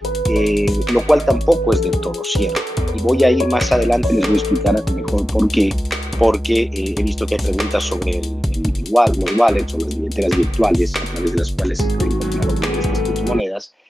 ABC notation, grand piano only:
X:1
M:4/4
L:1/16
Q:1/4=143
K:G#phr
V:1 name="Grand piano"
B3 c z2 B2 z2 d2 c2 B2 | A2 G4 B2 A3 B3 A2 | c3 d z2 c2 A4 c2 A2 | z16 |
z16 | z16 | z16 | G2 F4 A2 G3 A3 G2 |]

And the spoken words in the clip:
eh, lo cual tampoco es del todo cierto. Y voy a ir más adelante, les voy a explicar mejor por qué, porque he visto que hay preguntas sobre el, los wallets o las billeteras virtuales a través de las cuales se pueden comprar o vender estas criptomonedas.